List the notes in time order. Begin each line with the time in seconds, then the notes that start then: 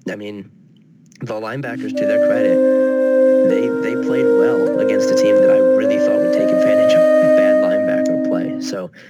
1.46 C4
1.50 D#4
1.95 D5
2.34 C5
3.50 A#4
4.05 A#4
4.67 D5
4.74 C5
5.82 D5
6.36 D#5